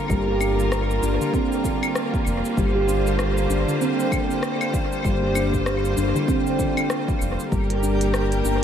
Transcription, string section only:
Already playing: D3 G3 A#3 F4 A#4
2.57 C5
7.52 A#3 G4 A#4

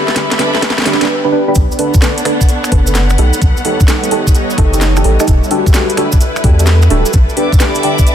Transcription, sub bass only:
1.56 B1
2.72 F#1
3.18 B1
3.42 B1
4.58 F#1
5.04 A1
5.28 E1
6.44 E2
6.90 D1
7.14 A1

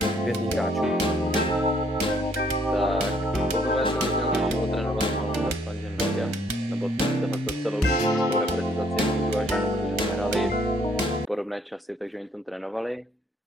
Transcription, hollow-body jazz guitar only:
0.83 F3 A3 D#4 G4
1.33 F3 A3 D#4 G4
3.34 F3 A3 D#4 G4
4.32 F3 A3 D#4 G4
5.33 E3 A#3 D4
5.99 E3 A#3 D4
6.99 E3 A#3 D4
7.98 D3 A3 C4 F4
8.99 D3 A3 C4 F4
9.49 G3 B3 F4 A4
10.34 G3 B3 F4 A4

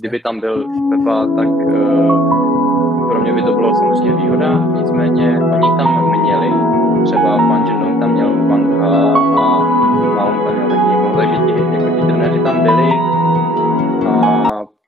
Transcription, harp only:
0.55 C#4
0.77 C#4
0.99 C#4
1.21 E4
1.44 C#4
1.66 C#4
1.88 E5
2.09 B5
2.31 G#3
2.53 G#3
2.76 G#3
2.97 B3
3.20 G#3
3.42 G#3
3.64 G#5
3.86 B5
4.07 E3
4.30 E3
4.52 E3
4.74 D#5
4.96 E3
5.18 E3
5.40 E5
5.62 D#6
5.84 F#3
6.06 F#3
6.29 F#3
6.51 E4
6.73 F#3
6.95 F#3
7.17 F#5
7.38 E6
7.61 C#4
7.83 C#4
8.05 C#4
8.27 E4
8.50 C#4
8.71 C#4
8.93 E5
9.15 B5
9.37 G#3
9.59 G#3
9.81 G#3
10.03 B3
10.26 G#3
10.48 G#3
10.70 G#5
10.91 B5
11.13 E3
11.36 E3
11.58 E3
11.80 D#5
12.01 E3
12.24 E3
12.46 E5
12.68 D#6
12.90 F#3
13.12 F#3
13.35 F#3
13.57 E4
13.79 F#3
14.01 F#3
14.23 F#5
14.45 E6

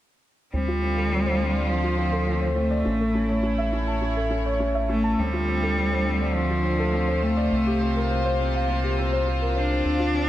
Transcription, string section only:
0.52 D3
0.65 A3
0.86 F4
1.34 C5
2.85 A2
3.05 E4
3.36 C#5
5.19 D3
6.08 F4
6.23 C5
7.51 C3
7.98 A#2
9.85 D3
10.12 A3

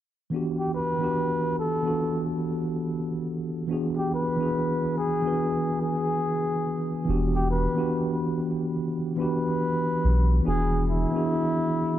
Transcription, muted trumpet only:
0.59 G4
0.75 B4
1.60 A4
3.97 G4
4.15 B4
4.98 G#4
5.82 G#4
7.35 G4
7.51 B4
9.19 B4
10.47 G#4
10.91 E4

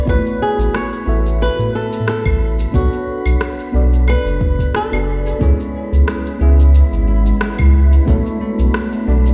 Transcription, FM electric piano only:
0.05 A3 B3 E4 F#4 C#5
1.06 B3 E4 F#4 A4 E5
2.72 B3 D4 F#4 A4 C#5
3.72 B3 D4 F#4 A4 D5
4.92 B3 D4 F#4 A4 D5
5.39 B3 C#4 E4 G#4 C#5
6.39 B3 C#4 E4 G#4 E5
8.05 B3 D4 F#4 A4 C#5
9.05 B3 D4 F#4 A4 D5

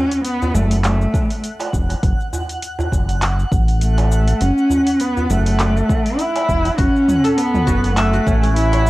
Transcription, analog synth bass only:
0.54 F#1
1.73 E1
2.03 F#1
2.92 F#1
3.52 A1
4.41 F#1
5.30 F#1
6.49 E1
6.78 F#1
7.67 F#1
8.27 A1

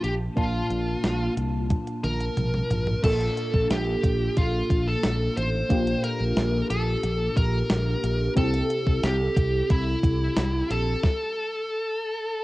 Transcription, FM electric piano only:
Already playing: F3 A#3 D4 A5
0.36 A#2 A#3 D4 F4 A5
3.02 A#2 A#3 D4 F4 A4
5.69 A#2 A#3 D4 F4 G4
8.36 C3 C4 E4 G4 A4

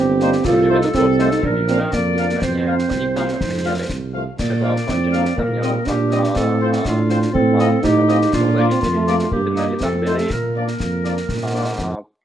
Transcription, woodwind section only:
Already playing: G4
0.45 A4
0.94 A4
1.45 A#4
1.93 D5
2.43 C5
4.39 D5
5.38 A#4
5.87 G4
6.37 A4
6.85 F4
7.34 A4
7.83 G4
8.33 F4
9.32 G4
9.82 A4
10.31 A#4

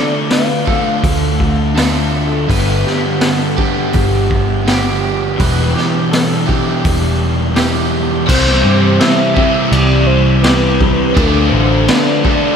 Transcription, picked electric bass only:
1.04 D2
2.50 G1
3.95 G1
5.40 E1
6.85 E1
8.29 C2
8.65 G2
9.72 C2
11.17 D2
11.53 A1

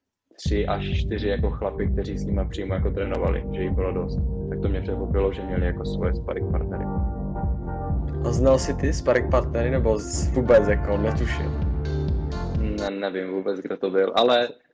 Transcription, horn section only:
1.15 D4 G4 A#4
1.62 D4 G4 A#4
3.01 D4 G4 A#4
3.48 D4 G4 A#4
3.62 D4 G4 C5
3.85 D4 G4 A#4
4.87 D4 G4 A#4
5.34 D4 G4 A#4
6.73 D4 G4 A#4
7.34 D4 G4 A#4
7.66 D4 G4 A#4
7.80 D4 G4 D5
8.60 A3 D4 F4
9.06 A3 D4 F4
10.46 A3 D4 F4
10.92 A3 D4 F4
11.06 A3 D4 G4
11.29 A3 D4 F4
12.32 A3 D4 F4
12.78 A3 D4 F4

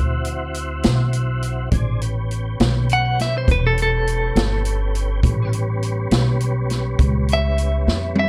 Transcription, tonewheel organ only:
Already playing: C4 E4 F#4
1.71 C4 D4 G#4
2.01 B3 C#4 G4
5.23 G3 B3 C#4

